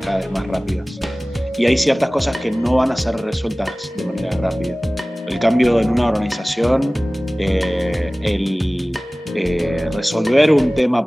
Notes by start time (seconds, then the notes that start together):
Already playing: A#4
0.01 F1, snare, closed hi-hat, low conga, maracas
0.21 G#4, closed hi-hat, maracas
0.35 A#1 F#3 G#3 D4, closed hi-hat, maracas
0.54 A#1, closed hi-hat, high conga, maracas
0.68 A#2, kick, closed hi-hat, maracas
0.87 closed hi-hat, high conga, maracas
0.97 C#5
1.01 C#2 B4, snare, closed hi-hat, high conga, maracas
1.20 closed hi-hat, high conga, maracas
1.34 D2 C#5, kick, closed hi-hat, low conga, maracas
1.54 closed hi-hat, maracas
1.67 D#2 F3 A#3 D#4 G#4 C#5, kick, closed hi-hat, maracas
1.86 closed hi-hat, maracas
2.00 D#5, closed hi-hat, high conga, maracas
2.18 F3 A#3 D#4 G#4 C5, kick, closed hi-hat, maracas
2.33 C5, cross-stick, closed hi-hat, maracas
2.52 closed hi-hat, maracas
2.65 kick, closed hi-hat, low conga, maracas
2.85 closed hi-hat, maracas
2.98 A#4, kick, closed hi-hat, maracas
3.18 closed hi-hat, high conga, maracas
3.32 C#2, kick, closed hi-hat, maracas
3.50 closed hi-hat, high conga, maracas
3.61 C5
3.65 A#4, cross-stick, closed hi-hat, high conga, maracas
3.84 closed hi-hat, high conga, maracas
3.97 F3 A#3 D#4 G#4 C5 C#5, closed hi-hat, low conga, maracas
4.17 B1, closed hi-hat, maracas
4.30 C2 F3 A#3 D#4 G#4 A#4, kick, closed hi-hat, maracas
4.34 C#5
4.51 closed hi-hat, maracas
4.64 D#5, closed hi-hat, high conga, maracas
4.82 F3 A#3 D#4 G#4 C5, kick, closed hi-hat, maracas
4.97 cross-stick, closed hi-hat, maracas
5.16 closed hi-hat, maracas
5.30 A#1 F5, cross-stick, closed hi-hat, low conga, maracas
5.50 closed hi-hat, maracas
5.62 B1 D#3 G#3 C#4 F#4 B4 F#5, closed hi-hat, maracas
5.82 closed hi-hat, high conga, maracas
5.97 C#2, kick, closed hi-hat, maracas
6.15 closed hi-hat, high conga, maracas
6.30 cross-stick, closed hi-hat, high conga, maracas
6.48 closed hi-hat, high conga, maracas
6.61 D#3 G#3 C#4 F#4 B4, kick, closed hi-hat, low conga, maracas
6.82 closed hi-hat, maracas
6.94 C#2 F3 A#3 D#4 G#4 C5, kick, closed hi-hat, maracas
7.14 closed hi-hat, maracas
7.28 closed hi-hat, high conga, maracas
7.46 F3 A#3 D#4 G#4 A#4, kick, closed hi-hat, maracas
7.61 cross-stick, closed hi-hat, maracas
7.79 closed hi-hat, maracas
7.93 kick, closed hi-hat, low conga, maracas
8.13 closed hi-hat, maracas
8.26 kick, closed hi-hat, maracas
8.46 closed hi-hat, high conga, maracas
8.60 C2, kick, closed hi-hat, maracas
8.79 closed hi-hat, high conga, maracas
8.94 A#4, cross-stick, closed hi-hat, high conga, maracas
9.12 closed hi-hat, high conga, maracas
9.26 F3 A#3 D#4 G#4 C5, closed hi-hat, low conga, maracas
9.45 E1, closed hi-hat, maracas
9.58 F1 F3 A#3 D#4 G#4 C#5, closed hi-hat, maracas
9.78 closed hi-hat, maracas
9.92 B4, closed hi-hat, high conga, maracas
10.10 A#2 F3 D#4 G4 B4, closed hi-hat, maracas
10.19 G#4
10.25 cross-stick, closed hi-hat, low conga, maracas
10.43 closed hi-hat, maracas
10.58 F1 C#5, cross-stick, closed hi-hat, low conga, maracas